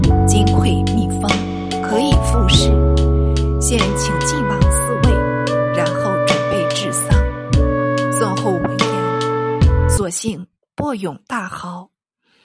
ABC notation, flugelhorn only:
X:1
M:6/8
L:1/8
Q:3/8=48
K:Bm
V:1 name="Flugelhorn"
z6 | z3 B2 c | B d d3 B | c2 z A2 B |]